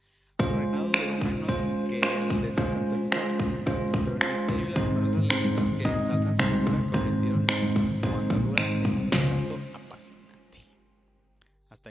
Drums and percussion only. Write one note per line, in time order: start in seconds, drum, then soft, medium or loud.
0.40 kick loud
0.94 finger snap loud
1.21 kick medium
1.49 kick medium
2.03 finger snap loud
2.30 kick medium
2.58 kick loud
3.12 finger snap loud
3.40 kick medium
3.67 kick medium
3.94 kick loud
4.21 finger snap loud
4.49 kick medium
4.76 kick loud
5.30 finger snap loud
5.58 kick medium
5.85 kick medium
6.40 finger snap loud
6.67 kick medium
6.94 kick loud
7.49 finger snap loud
7.76 kick medium
8.03 kick medium
8.30 kick medium
8.58 finger snap loud
8.85 kick medium
9.12 snare medium
9.12 floor tom medium